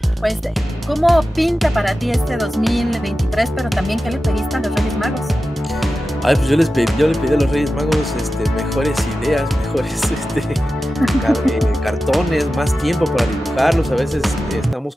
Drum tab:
HH |xxxxxxxxxxxxxxxx|xxxxxxxxxxxxxxxx|xxxxxxxxxxxxxxxx|xxxxxxxxxxxxxxxx|
CP |----------------|----------------|----------------|----x-------x---|
SD |----o---o---o---|----o-------o---|----o---o---o---|----o-------o---|
T1 |----------------|----------------|----------------|----------------|
T2 |----------------|----------------|----------------|----------------|
BD |o---o---o---o---|o---o---o---o---|o---o---o---o---|o---o---o---o---|

HH |xxxxxxxxxxxxxxxx|xxxxxxxxxxxxxxxx|xxxxxxxxxxxxxxxx|
CP |----x-------x---|----x-------x---|----x-------x---|
SD |----o---o---o---|----o-------o---|----o---o---o---|
T1 |----------------|----------------|------------oo--|
T2 |----------------|----------------|---------------o|
BD |o---o---o---o---|o---o---o---o---|o---o---o---o---|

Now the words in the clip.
pues, ¿cómo pinta para ti este 2023, pero también qué le pediste a los Reyes Magos? Ay, pues yo les pedí, yo le pedí a los Reyes Magos este, mejores ideas, mejores este, eh, cartones, más tiempo para dibujarlos. A veces eh, estamos